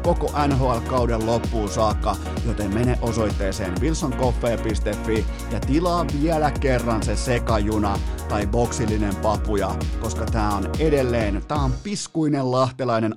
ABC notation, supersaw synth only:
X:1
M:4/4
L:1/16
Q:1/4=129
K:Ebm
V:1 name="Supersaw synth"
[B,EGdg] z2 [B,EGdg]2 [B,EGda] [B,EGdb]2 [B,Gd] [B,EGdg]2 [B,EGdb]2 [B,EGdg] [B,EGdg] z | [B,EGdg] z2 [B,EGdg]2 [B,EGda] [B,EGdb]2 [B,EGdg] [B,EGdg] [B,EGdf] [B,EGdf] [B,EG]2 [B,EGdb]2 | z3 [B,DFdf]2 [B,DFda] [B,DFdb]2 [B,DFdf] [B,DFdf]2 [B,DFdb]2 [B,DFdf] [B,DFdf] z | [B,DFdf] z2 [B,DFdf]2 [B,DFda] [B,DFdb]2 [B,DFf] [B,DFdf]2 [B,DFdb]2 [B,DFdf] [B,DFdf] z |
[B,EGdg] z2 [B,EGdg]2 [B,EGda] [B,EGdb]2 z [B,EGdg]2 [B,EGdb]2 [B,EGdg] [B,EGdg] z | [B,EGdg] z2 [B,EGdg]2 [B,EGda] [B,EGdb]2 z [B,EGdg]2 [B,EGdb]2 [B,EGdg] [B,EGdg] z | [B,EGdg] z2 [B,EGdg]2 z8 z3 |]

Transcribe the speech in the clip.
koko NHL-kauden loppuun saakka, joten mene osoitteeseen wilsoncoffee.fi ja tilaa vielä kerran se sekajuna tai boksillinen papuja, koska tämä on edelleen, tämä on piskuinen lahtelainen